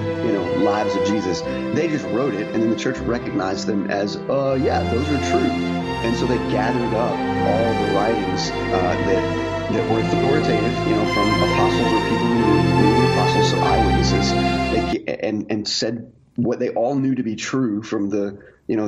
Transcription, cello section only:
Already playing: G2
1.47 C3
2.99 C3
5.84 F4
7.14 A#4
7.57 A4
8.01 A#4
9.74 A4
10.17 G4
10.60 F4
12.34 F4
12.79 G4
13.23 A4
13.66 C4

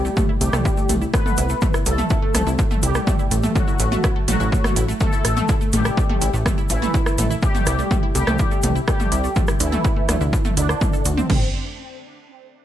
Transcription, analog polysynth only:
Already playing: G3 G4
0.41 G3 G4
1.13 B3 B4
1.86 A3 A4
2.83 G3 G4
3.55 F#3 F#4
4.28 F#3 F#4
5.01 A3 A4
5.73 G3 G4
6.70 E3 E4
7.43 G3 G4
8.15 G3 G4
8.88 G3 G4
9.60 E3 E4
10.57 D3 D4
11.30 C4

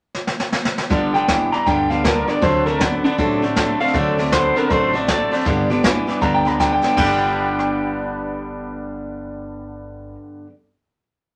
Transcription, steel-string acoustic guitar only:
0.90 G2 D3 G3 B3 D4 G4
1.14 G3 B3 D4 G4
1.28 G3 B3 D4 G4
1.53 G3 B3 D4 G4
1.66 G2 D3 G3 B3 D4 G4
1.90 G3 B3 D4 G4
2.04 G3 B3 D4 G4
2.27 G3 B3 D4 G4
2.42 D3 F#3 C4 D4 A4
2.66 C4 D4 A4
2.79 F#3 C4 D4 A4
3.04 C4 D4 A4
3.18 D3 F#3 C4 D4 A4
3.42 C4 D4 A4
3.56 F#3 C4 D4 A4
3.80 C4 D4 A4
3.94 D3 F#3 C4 D4 A4
4.18 C4 D4 A4
4.31 F#3 C4 D4 A4
4.56 C4 D4 A4
4.70 D3 F#3 C4 D4 A4
4.94 C4 D4 A4
5.07 F#3 C4 D4 A4
5.31 C4 D4 A4
5.45 G2 D3 G3 B3 D4 G4
5.70 G3 B3 D4 G4
5.83 G3 B3 D4 G4
6.07 G3 B3 D4 G4
6.21 G2 D3 G3 B3 D4 G4
6.45 G3 B3 D4 G4
6.59 G3 B3 D4 G4
6.83 G3 B3 D4 G4
6.94 G2 D3
6.99 G3 B3
7.04 D4 G4

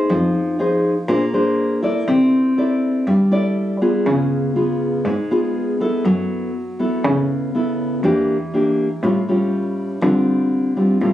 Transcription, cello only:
0.10 F2
1.09 A#2
2.08 C3
3.07 G2
4.07 C#3
5.05 G#2
6.05 F#2
7.05 C#3
8.03 E2
9.03 A2
10.03 D3
11.02 A2

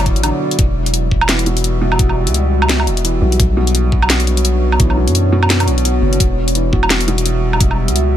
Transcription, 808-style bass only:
Already playing: F#1
0.16 A1
0.59 E1
1.99 E1
2.27 C#2
2.87 E1
3.22 B1
3.40 B1
4.80 B1
5.07 F#2
5.67 B1
6.02 F#1
6.20 E1
7.61 E1
7.88 C#2

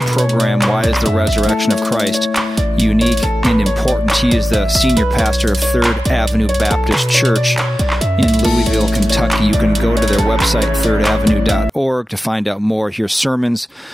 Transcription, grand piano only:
Already playing: B4
0.18 C#5
0.40 D5
0.62 C#5
0.84 D5
1.05 E5
1.27 E5
1.49 A4
1.71 C#5
2.14 C#5
2.58 D5
3.01 C#5
3.23 A4
3.44 B4
3.66 C#5
3.88 D5
4.10 C#5
4.32 D5
4.53 E5
4.75 E5
4.97 B4
5.19 C#5
5.62 C#5
6.05 D5
6.49 C#5
6.71 A4
6.92 B4
7.14 C#5
7.36 D5
7.58 C#5
7.80 D5
8.01 E5
8.23 E5
8.45 A4
8.66 C#5
9.10 C#5
9.53 D5
9.97 C#5
10.18 A4
10.40 B4
10.62 C#5
10.84 D5
11.06 C#5
11.27 D5
11.49 E5

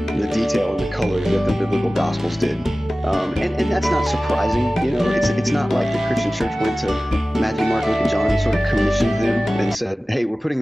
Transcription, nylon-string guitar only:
0.07 D3 A3 D4 F#4
0.55 D3 A3 D4 F#4
1.02 muted nylon-string guitar stroke
1.25 G3 B3 G4
1.49 D3 G3 B3 G4
1.71 G3 B3 G4
1.95 E3 G3 C#4 E4
2.42 E3 G3 C#4 E4
2.89 muted nylon-string guitar stroke
3.12 A3 D4 F#4
3.36 D3 A3 D4 F#4
3.59 A3 D4 F#4
3.82 D3 A3 D4 F#4
4.30 D3 A3 D4 F#4
4.77 muted nylon-string guitar stroke
5.00 G3 B3 G4
5.23 D3 G3 B3 G4
5.46 G3 B3 G4
5.70 E3 G3 C#4 E4
6.17 E3 G3 C#4 E4
6.64 muted nylon-string guitar stroke
6.88 A3 D4 F#4
7.11 D3 A3 D4 F#4
7.35 A3 D4 F#4
7.58 D3 A3 D4 F#4
8.05 D3 A3 D4 F#4
8.53 muted nylon-string guitar stroke
8.76 G3 B3 G4
9.00 D3 G3 B3 G4
9.23 G3 B3 G4
9.47 E3 G3 C#4 E4

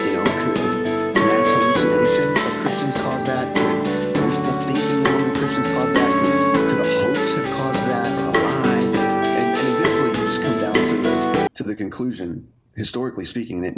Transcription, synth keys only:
Already playing: G3 B3 E4 A4
1.13 G3 B3 E4 A4
1.44 G3 B3 E4 A4
1.74 G3 D4 F#4 A4
3.54 G3 D4 F#4 A4
3.84 G3 D4 F#4 B4
4.14 F#3 C#4 D4 A4
5.93 F#3 C#4 D4 A4
6.23 F#3 C#4 D4 A4
6.52 G3 C#4 E4 A4
8.32 G3 C#4 E4 A4
8.62 G3 B3 E4 A4
10.72 G3 B3 E4 A4
11.02 G3 B3 E4 B4
11.33 G3 D4 A4 F#5

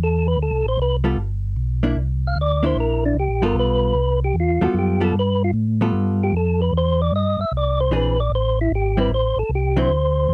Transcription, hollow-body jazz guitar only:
1.04 G3 B3 F4 A4
1.83 A#3 D4 E4
2.63 A#3 D4 E4
3.42 G3 B3 F4 A4
4.61 G3 B3 F4 A4
5.00 G3 B3 F4 A4
5.81 G3 B3 F4 A4
7.91 E3 C4 D4 G#4
8.97 G3 C4 E4
9.77 D3 F#3 C4 E4

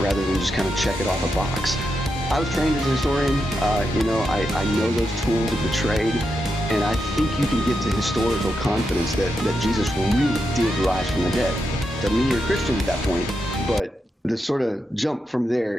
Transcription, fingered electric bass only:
0.11 C2
0.35 C1
0.61 G1
0.84 F1
1.09 F1
1.33 F1
1.58 C1
1.83 F1
2.06 F1
2.31 C2
2.54 F1
2.79 C2
3.03 F1
3.28 F1
3.53 F1
3.77 D#1
4.01 F2
4.25 F1
4.50 F1
4.75 F2
4.99 G#1
5.23 G#1
5.47 D#1
5.71 G#1
5.96 G#1
6.20 D#2
6.44 G#1
6.69 A#1
6.94 C1
7.19 C1
7.43 C1
7.66 A#1
7.91 C2
8.15 C1
8.41 C1
8.64 C2
8.89 D#1
9.13 D#1
9.38 A#1
9.63 D#1
9.87 D#1
10.11 A#1
10.36 D#1
10.61 A#1
10.85 D#1
11.09 D#1
11.33 D#1
11.59 C#1
11.82 D#2
12.07 D#1
12.32 D#1
12.57 C#1
12.79 C1
13.04 C1
13.28 G1
13.53 C1

